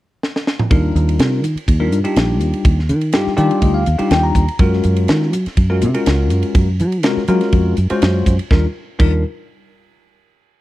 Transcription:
0.23 snare
0.36 snare
0.47 snare
0.59 mid tom
0.71 fingered electric bass D#2, tine electric piano G3 D4 D#4 F4 A#4, kick, ride
0.95 fingered electric bass D#2, hi-hat pedal, ride
1.09 ride
1.19 fingered electric bass C3, snare, ride
1.44 fingered electric bass D#3, hi-hat pedal, ride
1.56 muted fingered electric bass stroke, ride
1.68 fingered electric bass D#2, kick, ride
1.80 tine electric piano G3 D4 D#4 F4 A#4
1.92 fingered electric bass G2, hi-hat pedal, ride
2.04 tine electric piano G3 D4 D#4 F4 G4, ride
2.16 fingered electric bass A#1, snare, ride
2.40 fingered electric bass D#2, hi-hat pedal, ride
2.53 ride
2.65 fingered electric bass D#2, kick, ride
2.79 snare
2.89 fingered electric bass D#3, hi-hat pedal, ride
3.01 ride
3.13 fingered electric bass G2, tine electric piano G3 D4 D#4 F4 G4, snare, ride
3.27 muted fingered electric bass stroke, snare
3.37 fingered electric bass D#3, tine electric piano G3 D4 D#4 F4 G4 D5, hi-hat pedal, ride
3.51 ride
3.62 fingered electric bass D2, tine electric piano D#5, kick, ride
3.74 tine electric piano F5
3.86 fingered electric bass D#2, hi-hat pedal, ride
3.99 tine electric piano G3 D4 D#4 F4 G4, muted fingered electric bass stroke, ride
4.11 fingered electric bass D#2, tine electric piano G5, snare, ride
4.23 tine electric piano A#5
4.35 fingered electric bass D#2, kick, hi-hat pedal, ride
4.48 ride
4.59 fingered electric bass F#2, tine electric piano G#3 C#4 F4 F#4 A#4, kick, ride
4.73 snare
4.83 fingered electric bass F#2, hi-hat pedal, ride
4.96 ride
5.08 fingered electric bass D#3, snare, ride
5.22 snare
5.33 fingered electric bass F#3, hi-hat pedal, ride
5.46 muted fingered electric bass stroke, snare, ride
5.57 fingered electric bass F#2, kick, ride
5.70 tine electric piano G#3 C#4 F4 F#4 A#4
5.82 fingered electric bass C3, hi-hat pedal, ride
5.94 tine electric piano G#3 C#4 F4 F#4 A#4, ride
6.06 fingered electric bass C#2, snare, ride
6.30 fingered electric bass F#2, hi-hat pedal, ride
6.43 ride
6.55 fingered electric bass F#2, kick, ride
6.80 fingered electric bass F#3, hi-hat pedal, ride
6.92 ride
7.03 fingered electric bass C3, tine electric piano G#3 C#4 F4 F#4 A#4, snare, ride
7.17 muted fingered electric bass stroke, snare
7.28 fingered electric bass F#3, tine electric piano G#3 C#4 F4 F#4 A#4, hi-hat pedal, ride
7.41 snare, ride
7.52 fingered electric bass F2, kick, ride
7.77 fingered electric bass F#2, hi-hat pedal, ride
7.90 tine electric piano G#3 C#4 F4 F#4 C5, muted fingered electric bass stroke, ride
8.02 fingered electric bass F#2, snare, ride
8.26 fingered electric bass F#2, kick, hi-hat pedal, ride
8.39 ride
8.51 fingered electric bass D#2, tine electric piano G3 D4 D#4 F4 A#4, kick, snare
8.99 fingered electric bass D#2, tine electric piano G3 D4 D#4 F4 A#4, kick, crash

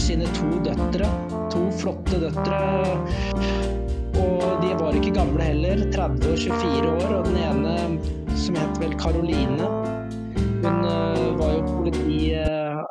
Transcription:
0.00 upright bass A#1, nylon-string guitar A#2 F3 A3 D4
0.24 nylon-string guitar F3 A3 D4, trombone G3, cross-stick, closed hi-hat
0.51 closed hi-hat
0.76 nylon-string guitar F3 A3 D4, trombone F3, kick, closed hi-hat
1.03 upright bass F2, nylon-string guitar F2, trombone F3, kick, cross-stick, closed hi-hat
1.29 trombone A3, closed hi-hat
1.54 nylon-string guitar F3 A3 D4, closed hi-hat
1.81 closed hi-hat
2.05 upright bass D#2, nylon-string guitar D#3 G3 C#4 F4, kick, cross-stick, closed hi-hat
2.32 trombone G3, closed hi-hat
2.58 nylon-string guitar G3 C#4 F4, closed hi-hat
2.84 trombone F3, cross-stick, closed hi-hat
3.10 upright bass A#1, nylon-string guitar A#2, trombone G3, kick, closed hi-hat
3.35 nylon-string guitar G3 C#4 F4, closed hi-hat
3.62 cross-stick, closed hi-hat
3.88 kick, closed hi-hat
4.13 upright bass F2, nylon-string guitar F3 A3 D4 G4, kick, closed hi-hat
4.39 nylon-string guitar A3 D4 G4, trombone A3, cross-stick, closed hi-hat
4.66 closed hi-hat
4.91 trombone G3, nylon-string guitar A3 D4 G4, kick, closed hi-hat
5.17 upright bass C2, nylon-string guitar C3, trombone F3, kick, cross-stick, closed hi-hat
5.44 closed hi-hat
5.69 nylon-string guitar A3 D4 G4, closed hi-hat
5.95 closed hi-hat
6.21 upright bass E2, nylon-string guitar E3 A#3 D4 G4, kick, cross-stick, closed hi-hat
6.47 trombone A#3, closed hi-hat
6.72 nylon-string guitar A#3 D4 G4, closed hi-hat
6.99 trombone A3, cross-stick, closed hi-hat
7.23 upright bass D#2, nylon-string guitar D#3 A3 C#4 G4, kick, closed hi-hat
7.30 trombone G3
7.49 nylon-string guitar A3 C#4 G4, closed hi-hat
7.77 cross-stick, closed hi-hat
8.03 kick, closed hi-hat
8.27 upright bass D2, nylon-string guitar D3 A3 C4 F4, kick, closed hi-hat
8.53 trombone G3, nylon-string guitar A3 C4 F4, cross-stick, closed hi-hat
8.81 closed hi-hat
9.07 trombone F3, kick, closed hi-hat
9.31 upright bass A1, nylon-string guitar A2 A3 C4 F4, trombone G3, kick, cross-stick, closed hi-hat
9.57 trombone A3, closed hi-hat
9.83 nylon-string guitar A3 C4 F4, closed hi-hat
10.11 closed hi-hat
10.35 upright bass A1, nylon-string guitar A2 G3 C4 D#4, kick, cross-stick, closed hi-hat
10.63 trombone G3, closed hi-hat
10.89 closed hi-hat
11.13 trombone F3, nylon-string guitar A#3 C4 F#4, cross-stick, closed hi-hat
11.39 upright bass D2, nylon-string guitar D3, trombone F#3, kick, closed hi-hat
11.67 closed hi-hat
11.92 nylon-string guitar A#3 C4 F#4, cross-stick, closed hi-hat
12.19 kick, closed hi-hat
12.44 upright bass G1, nylon-string guitar G2, kick

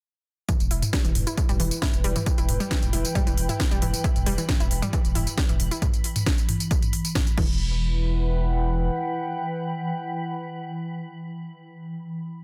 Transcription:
0.49 synth arpeggio sound E3, synth drone E3, ambient pad E4, kick, closed hi-hat, mid tom, tambourine
0.60 sub bass E1, closed hi-hat, tambourine
0.65 ambient pad B4
0.71 sub bass E1, synth arpeggio sound E4, open hi-hat
0.82 closed hi-hat, mid tom, tambourine
0.93 synth arpeggio sound G3, kick, snare, closed hi-hat, tambourine
1.05 sub bass E1, synth arpeggio sound E3, closed hi-hat, tambourine
1.15 sub bass E1, mid tom, open hi-hat
1.27 synth arpeggio sound E4, closed hi-hat, tambourine
1.37 kick, closed hi-hat, tambourine
1.49 sub bass E1, synth arpeggio sound G3, closed hi-hat, mid tom, tambourine
1.60 sub bass E1, synth arpeggio sound E3, open hi-hat
1.64 ambient pad G5
1.71 closed hi-hat, tambourine
1.82 synth arpeggio sound E4, kick, snare, closed hi-hat, mid tom, tambourine
1.94 sub bass E1, closed hi-hat, tambourine
2.04 sub bass E1, synth arpeggio sound G3, open hi-hat
2.16 synth arpeggio sound E3, closed hi-hat, mid tom, tambourine
2.26 kick, closed hi-hat, tambourine
2.38 sub bass E1, synth arpeggio sound E4, closed hi-hat, tambourine
2.49 sub bass E1, mid tom, open hi-hat
2.60 synth arpeggio sound G3, closed hi-hat, tambourine
2.71 synth arpeggio sound E3, kick, snare, closed hi-hat, tambourine
2.82 sub bass E1, closed hi-hat, mid tom, tambourine
2.93 sub bass E1, synth arpeggio sound E4, open hi-hat
3.05 closed hi-hat, tambourine
3.15 synth arpeggio sound G3, kick, closed hi-hat, mid tom, tambourine
3.27 sub bass E1, synth arpeggio sound E3, closed hi-hat, tambourine
3.37 sub bass E1, open hi-hat
3.49 synth arpeggio sound E4, closed hi-hat, mid tom, tambourine
3.60 kick, snare, closed hi-hat, tambourine
3.71 sub bass E1, synth arpeggio sound G3, closed hi-hat, tambourine
3.82 sub bass E1, synth arpeggio sound E3, mid tom, open hi-hat
3.94 closed hi-hat, tambourine
4.04 synth arpeggio sound E4, kick, closed hi-hat, tambourine
4.16 sub bass E1, closed hi-hat, mid tom, tambourine
4.26 sub bass E1, synth arpeggio sound G3, open hi-hat
4.38 synth arpeggio sound E3, closed hi-hat, tambourine
4.49 kick, snare, closed hi-hat, mid tom, tambourine
4.60 sub bass E1, synth arpeggio sound E4, closed hi-hat, tambourine
4.71 sub bass E1, open hi-hat
4.82 synth arpeggio sound G3, closed hi-hat, mid tom, tambourine
4.93 synth arpeggio sound E3, kick, closed hi-hat, tambourine
5.05 sub bass E1, closed hi-hat, tambourine
5.15 sub bass E1, synth arpeggio sound E4, mid tom, open hi-hat
5.27 closed hi-hat, tambourine
5.38 synth arpeggio sound G3, kick, snare, closed hi-hat, tambourine
5.49 sub bass E1, synth arpeggio sound E3, closed hi-hat, mid tom, tambourine
5.60 sub bass E1, open hi-hat
5.71 synth arpeggio sound E4, closed hi-hat, tambourine
5.82 kick, closed hi-hat, mid tom, tambourine
5.94 closed hi-hat, tambourine
6.04 open hi-hat
6.16 closed hi-hat, mid tom, tambourine
6.26 kick, snare, closed hi-hat, tambourine
6.38 closed hi-hat, tambourine
6.49 mid tom, open hi-hat
6.60 closed hi-hat, tambourine
6.71 kick, closed hi-hat, tambourine
6.82 closed hi-hat, mid tom, tambourine
6.93 open hi-hat
7.05 closed hi-hat, tambourine
7.15 kick, snare, closed hi-hat, mid tom, tambourine
7.27 closed hi-hat, tambourine
7.37 sub bass E1, synth arpeggio sound E3, synth drone E3, ambient pad E4, kick, crash
7.44 ambient pad B4
7.74 ambient pad F#5
7.80 ambient pad G5

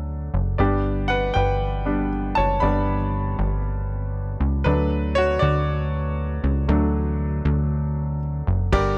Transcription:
Already playing: analog synth bass D2, grand piano F#3 A3 D4
0.34 analog synth bass F#1
0.58 analog synth bass G1, grand piano G3 B3 D4 G4 D5
1.08 grand piano B4 F#5
1.34 analog synth bass G1, grand piano B4 G5
1.85 grand piano G3 B3 D4
2.35 analog synth bass F#1, grand piano C#5 A5
2.60 analog synth bass G1, grand piano G3 B3 D4 D5 B5
3.39 analog synth bass G1
4.40 analog synth bass C#2
4.64 analog synth bass D2, grand piano F#3 A3 D4 B4
5.15 grand piano F#4 C#5
5.39 analog synth bass D2, grand piano F#4 D5
6.44 analog synth bass C#2
6.68 analog synth bass D2, grand piano F#3 A3 D4
7.45 analog synth bass D2
8.47 analog synth bass F#1
8.72 analog synth bass G1, grand piano G2 D3 G4 A#4 D5, kick, crash

